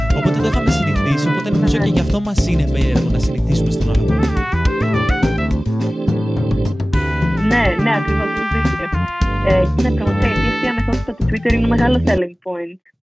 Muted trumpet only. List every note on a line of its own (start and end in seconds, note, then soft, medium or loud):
0.00 0.11 E5 medium
0.10 0.27 F5 loud
0.25 0.41 A4 medium
0.40 0.55 C5 loud
0.54 0.70 E5 loud
0.69 0.85 F5 loud
0.84 0.97 E5 loud
0.96 1.14 D5 loud
1.12 1.25 C5 medium
1.26 1.43 B4 medium
4.10 4.20 G4 medium
4.19 4.31 A4 medium
4.29 4.38 G4 medium
4.36 4.55 F#4 medium
4.53 4.69 B4 medium
4.68 4.84 C5 medium
4.83 4.95 E5 medium
4.94 5.11 D5 loud
5.10 5.25 F#5 loud
5.23 5.38 G5 loud
5.38 5.46 E5 loud
6.94 7.39 B4 medium
7.38 7.81 A4 medium
7.79 8.96 G4 loud
8.94 9.79 F4 medium
10.07 11.17 A4 loud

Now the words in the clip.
Οπότε το είχαμε συνηθίσει, οπότε νομίζω και γι' αυτό μας είναι περίεργο να συνηθίσουμε στον αλγόριθμο. Ναι, ναι, ακριβώς, έχεις δίκιο. Ε, ναι, πραγματικά, γιατί αυτή η αμεσότητα του Twitter είναι μεγάλος selling point.